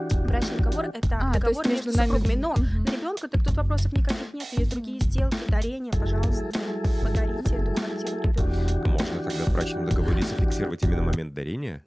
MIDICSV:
0, 0, Header, 1, 4, 480
1, 0, Start_track
1, 0, Tempo, 612245
1, 809, Time_signature, 4, 2, 24, 8
1, 8763, End_track
2, 0, Start_track
2, 0, Title_t, "Tonewheel organ"
2, 0, Program_c, 0, 16
2, 0, Note_on_c, 0, 52, 87
2, 0, Note_on_c, 0, 62, 83
2, 0, Note_on_c, 0, 66, 83
2, 0, Note_on_c, 0, 67, 93
2, 704, Note_off_c, 0, 52, 0
2, 706, Note_off_c, 0, 62, 0
2, 707, Note_off_c, 0, 66, 0
2, 709, Note_off_c, 0, 67, 0
2, 4644, Note_on_c, 0, 54, 92
2, 4646, Note_on_c, 0, 64, 92
2, 4649, Note_on_c, 0, 68, 86
2, 4653, Note_on_c, 0, 69, 101
2, 5092, Note_off_c, 0, 54, 0
2, 5093, Note_off_c, 0, 64, 0
2, 5095, Note_off_c, 0, 68, 0
2, 5097, Note_off_c, 0, 69, 0
2, 5134, Note_on_c, 0, 54, 89
2, 5136, Note_on_c, 0, 64, 81
2, 5140, Note_on_c, 0, 68, 81
2, 5143, Note_on_c, 0, 69, 107
2, 5801, Note_off_c, 0, 54, 0
2, 5802, Note_off_c, 0, 64, 0
2, 5804, Note_off_c, 0, 68, 0
2, 5805, Note_off_c, 0, 69, 0
2, 5835, Note_on_c, 0, 54, 88
2, 5839, Note_on_c, 0, 64, 80
2, 5842, Note_on_c, 0, 68, 85
2, 5845, Note_on_c, 0, 69, 99
2, 6511, Note_off_c, 0, 54, 0
2, 6513, Note_off_c, 0, 64, 0
2, 6515, Note_off_c, 0, 68, 0
2, 6516, Note_off_c, 0, 69, 0
2, 6567, Note_on_c, 0, 52, 86
2, 6571, Note_on_c, 0, 62, 90
2, 6574, Note_on_c, 0, 66, 87
2, 6577, Note_on_c, 0, 67, 104
2, 7014, Note_off_c, 0, 52, 0
2, 7016, Note_off_c, 0, 62, 0
2, 7018, Note_off_c, 0, 66, 0
2, 7019, Note_off_c, 0, 67, 0
2, 7043, Note_on_c, 0, 52, 88
2, 7046, Note_on_c, 0, 62, 81
2, 7048, Note_on_c, 0, 66, 82
2, 7052, Note_on_c, 0, 67, 100
2, 8384, Note_off_c, 0, 52, 0
2, 8386, Note_off_c, 0, 62, 0
2, 8387, Note_off_c, 0, 66, 0
2, 8389, Note_off_c, 0, 67, 0
2, 8487, Note_on_c, 0, 52, 93
2, 8491, Note_on_c, 0, 62, 89
2, 8494, Note_on_c, 0, 66, 87
2, 8497, Note_on_c, 0, 67, 97
2, 8763, Note_off_c, 0, 52, 0
2, 8763, Note_off_c, 0, 62, 0
2, 8763, Note_off_c, 0, 66, 0
2, 8763, Note_off_c, 0, 67, 0
2, 8763, End_track
3, 0, Start_track
3, 0, Title_t, "Fingered electric bass"
3, 0, Program_c, 1, 33
3, 87, Note_on_c, 1, 28, 85
3, 274, Note_off_c, 1, 28, 0
3, 808, Note_on_c, 1, 28, 99
3, 1099, Note_off_c, 1, 28, 0
3, 1662, Note_on_c, 1, 31, 80
3, 1745, Note_off_c, 1, 31, 0
3, 2008, Note_on_c, 1, 28, 93
3, 2195, Note_off_c, 1, 28, 0
3, 2728, Note_on_c, 1, 30, 102
3, 3019, Note_off_c, 1, 30, 0
3, 3585, Note_on_c, 1, 31, 88
3, 3666, Note_off_c, 1, 31, 0
3, 3926, Note_on_c, 1, 30, 88
3, 4114, Note_off_c, 1, 30, 0
3, 4648, Note_on_c, 1, 30, 111
3, 4939, Note_off_c, 1, 30, 0
3, 5501, Note_on_c, 1, 31, 82
3, 5584, Note_off_c, 1, 31, 0
3, 5847, Note_on_c, 1, 30, 89
3, 6034, Note_off_c, 1, 30, 0
3, 6567, Note_on_c, 1, 28, 100
3, 6859, Note_off_c, 1, 28, 0
3, 7425, Note_on_c, 1, 31, 87
3, 7506, Note_off_c, 1, 31, 0
3, 7767, Note_on_c, 1, 28, 89
3, 7954, Note_off_c, 1, 28, 0
3, 8489, Note_on_c, 1, 28, 101
3, 8763, Note_off_c, 1, 28, 0
3, 8763, End_track
4, 0, Start_track
4, 0, Title_t, "Drums"
4, 86, Note_on_c, 9, 42, 75
4, 87, Note_on_c, 9, 36, 91
4, 165, Note_off_c, 9, 36, 0
4, 165, Note_off_c, 9, 42, 0
4, 223, Note_on_c, 9, 36, 97
4, 301, Note_off_c, 9, 36, 0
4, 326, Note_on_c, 9, 42, 77
4, 331, Note_on_c, 9, 38, 112
4, 334, Note_on_c, 9, 37, 94
4, 405, Note_off_c, 9, 42, 0
4, 410, Note_off_c, 9, 38, 0
4, 413, Note_off_c, 9, 37, 0
4, 461, Note_on_c, 9, 36, 103
4, 539, Note_off_c, 9, 36, 0
4, 563, Note_on_c, 9, 42, 69
4, 642, Note_off_c, 9, 42, 0
4, 807, Note_on_c, 9, 42, 84
4, 808, Note_on_c, 9, 36, 104
4, 885, Note_off_c, 9, 42, 0
4, 886, Note_off_c, 9, 36, 0
4, 1046, Note_on_c, 9, 42, 73
4, 1050, Note_on_c, 9, 36, 84
4, 1124, Note_off_c, 9, 42, 0
4, 1128, Note_off_c, 9, 36, 0
4, 1284, Note_on_c, 9, 42, 91
4, 1295, Note_on_c, 9, 38, 114
4, 1298, Note_on_c, 9, 37, 89
4, 1363, Note_off_c, 9, 42, 0
4, 1373, Note_off_c, 9, 38, 0
4, 1376, Note_off_c, 9, 37, 0
4, 1527, Note_on_c, 9, 36, 101
4, 1530, Note_on_c, 9, 46, 52
4, 1605, Note_off_c, 9, 36, 0
4, 1608, Note_off_c, 9, 46, 0
4, 1764, Note_on_c, 9, 36, 100
4, 1771, Note_on_c, 9, 42, 79
4, 1842, Note_off_c, 9, 36, 0
4, 1850, Note_off_c, 9, 42, 0
4, 2007, Note_on_c, 9, 36, 91
4, 2007, Note_on_c, 9, 42, 75
4, 2085, Note_off_c, 9, 36, 0
4, 2086, Note_off_c, 9, 42, 0
4, 2249, Note_on_c, 9, 42, 74
4, 2253, Note_on_c, 9, 38, 112
4, 2256, Note_on_c, 9, 37, 87
4, 2327, Note_off_c, 9, 42, 0
4, 2332, Note_off_c, 9, 38, 0
4, 2335, Note_off_c, 9, 37, 0
4, 2486, Note_on_c, 9, 42, 70
4, 2564, Note_off_c, 9, 42, 0
4, 2621, Note_on_c, 9, 36, 92
4, 2699, Note_off_c, 9, 36, 0
4, 2727, Note_on_c, 9, 42, 87
4, 2728, Note_on_c, 9, 36, 102
4, 2805, Note_off_c, 9, 42, 0
4, 2806, Note_off_c, 9, 36, 0
4, 2967, Note_on_c, 9, 42, 75
4, 3045, Note_off_c, 9, 42, 0
4, 3102, Note_on_c, 9, 36, 96
4, 3180, Note_off_c, 9, 36, 0
4, 3205, Note_on_c, 9, 42, 92
4, 3216, Note_on_c, 9, 38, 115
4, 3219, Note_on_c, 9, 37, 91
4, 3284, Note_off_c, 9, 42, 0
4, 3295, Note_off_c, 9, 38, 0
4, 3297, Note_off_c, 9, 37, 0
4, 3450, Note_on_c, 9, 46, 55
4, 3528, Note_off_c, 9, 46, 0
4, 3585, Note_on_c, 9, 36, 87
4, 3663, Note_off_c, 9, 36, 0
4, 3691, Note_on_c, 9, 42, 79
4, 3769, Note_off_c, 9, 42, 0
4, 3926, Note_on_c, 9, 42, 74
4, 3927, Note_on_c, 9, 36, 90
4, 4005, Note_off_c, 9, 36, 0
4, 4005, Note_off_c, 9, 42, 0
4, 4063, Note_on_c, 9, 36, 96
4, 4142, Note_off_c, 9, 36, 0
4, 4167, Note_on_c, 9, 42, 76
4, 4172, Note_on_c, 9, 38, 110
4, 4175, Note_on_c, 9, 37, 90
4, 4246, Note_off_c, 9, 42, 0
4, 4250, Note_off_c, 9, 38, 0
4, 4253, Note_off_c, 9, 37, 0
4, 4301, Note_on_c, 9, 36, 100
4, 4380, Note_off_c, 9, 36, 0
4, 4404, Note_on_c, 9, 42, 68
4, 4482, Note_off_c, 9, 42, 0
4, 4645, Note_on_c, 9, 42, 84
4, 4648, Note_on_c, 9, 36, 101
4, 4724, Note_off_c, 9, 42, 0
4, 4726, Note_off_c, 9, 36, 0
4, 4885, Note_on_c, 9, 42, 75
4, 4890, Note_on_c, 9, 36, 89
4, 4963, Note_off_c, 9, 42, 0
4, 4968, Note_off_c, 9, 36, 0
4, 5123, Note_on_c, 9, 42, 93
4, 5133, Note_on_c, 9, 38, 112
4, 5136, Note_on_c, 9, 37, 90
4, 5201, Note_off_c, 9, 42, 0
4, 5212, Note_off_c, 9, 38, 0
4, 5215, Note_off_c, 9, 37, 0
4, 5366, Note_on_c, 9, 36, 98
4, 5369, Note_on_c, 9, 46, 55
4, 5445, Note_off_c, 9, 36, 0
4, 5447, Note_off_c, 9, 46, 0
4, 5604, Note_on_c, 9, 36, 100
4, 5611, Note_on_c, 9, 42, 80
4, 5683, Note_off_c, 9, 36, 0
4, 5690, Note_off_c, 9, 42, 0
4, 5846, Note_on_c, 9, 42, 73
4, 5847, Note_on_c, 9, 36, 91
4, 5925, Note_off_c, 9, 36, 0
4, 5925, Note_off_c, 9, 42, 0
4, 6087, Note_on_c, 9, 42, 76
4, 6092, Note_on_c, 9, 38, 118
4, 6095, Note_on_c, 9, 37, 89
4, 6166, Note_off_c, 9, 42, 0
4, 6171, Note_off_c, 9, 38, 0
4, 6173, Note_off_c, 9, 37, 0
4, 6323, Note_on_c, 9, 42, 69
4, 6402, Note_off_c, 9, 42, 0
4, 6461, Note_on_c, 9, 36, 92
4, 6539, Note_off_c, 9, 36, 0
4, 6566, Note_on_c, 9, 42, 87
4, 6568, Note_on_c, 9, 36, 102
4, 6644, Note_off_c, 9, 42, 0
4, 6646, Note_off_c, 9, 36, 0
4, 6805, Note_on_c, 9, 42, 74
4, 6883, Note_off_c, 9, 42, 0
4, 6941, Note_on_c, 9, 36, 92
4, 7020, Note_off_c, 9, 36, 0
4, 7044, Note_on_c, 9, 42, 92
4, 7055, Note_on_c, 9, 38, 116
4, 7058, Note_on_c, 9, 37, 88
4, 7122, Note_off_c, 9, 42, 0
4, 7133, Note_off_c, 9, 38, 0
4, 7136, Note_off_c, 9, 37, 0
4, 7291, Note_on_c, 9, 46, 53
4, 7369, Note_off_c, 9, 46, 0
4, 7425, Note_on_c, 9, 36, 88
4, 7503, Note_off_c, 9, 36, 0
4, 7532, Note_on_c, 9, 42, 81
4, 7610, Note_off_c, 9, 42, 0
4, 7768, Note_on_c, 9, 36, 88
4, 7768, Note_on_c, 9, 42, 73
4, 7846, Note_off_c, 9, 36, 0
4, 7847, Note_off_c, 9, 42, 0
4, 7904, Note_on_c, 9, 36, 94
4, 7983, Note_off_c, 9, 36, 0
4, 8008, Note_on_c, 9, 42, 73
4, 8013, Note_on_c, 9, 38, 114
4, 8016, Note_on_c, 9, 37, 91
4, 8087, Note_off_c, 9, 42, 0
4, 8091, Note_off_c, 9, 38, 0
4, 8094, Note_off_c, 9, 37, 0
4, 8142, Note_on_c, 9, 36, 105
4, 8220, Note_off_c, 9, 36, 0
4, 8245, Note_on_c, 9, 42, 69
4, 8323, Note_off_c, 9, 42, 0
4, 8487, Note_on_c, 9, 42, 87
4, 8488, Note_on_c, 9, 36, 103
4, 8565, Note_off_c, 9, 42, 0
4, 8567, Note_off_c, 9, 36, 0
4, 8726, Note_on_c, 9, 42, 72
4, 8731, Note_on_c, 9, 36, 89
4, 8763, Note_off_c, 9, 36, 0
4, 8763, Note_off_c, 9, 42, 0
4, 8763, End_track
0, 0, End_of_file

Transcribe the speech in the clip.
Брачный договор это а, договор между, между супругами. Но угу. на ребенка так тут вопросов никаких нет. Есть угу. другие сделки, дарения, пожалуйста, угу. подарите угу. эту квартиру ребенку. А можно тогда в брачном договоре зафиксировать именно момент дарения?